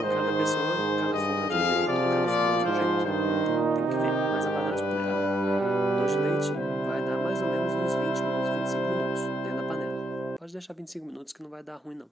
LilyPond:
<<
  \new Staff \with { instrumentName = "Trumpet" } { \time 4/4 \key c \minor \tempo 4 = 69 c''4. ees''8 f''8 d''8 d''8 c''8 | c''8 r8 g'4 b'4 b'4 | c''1 | }
  \new Staff \with { instrumentName = "Flugelhorn" } { \time 4/4 \key c \minor c''8 r8 aes'4 aes'4 f'4 | ees'2 d'4 g'4 | e'1 | }
  \new Staff \with { instrumentName = "Trombone" } { \clef bass \time 4/4 \key c \minor ees4. r8 f2 | ees4 ees4 g2 | g1 | }
  \new Staff \with { instrumentName = "Euphonium" } { \clef bass \time 4/4 \key c \minor aes,8 r8 aes,8 g,8 f,8 c8 bes,8 aes,8 | g,8 bes,8 c8 aes,8 g,8 g,8 b,8 d8 | c1 | }
>>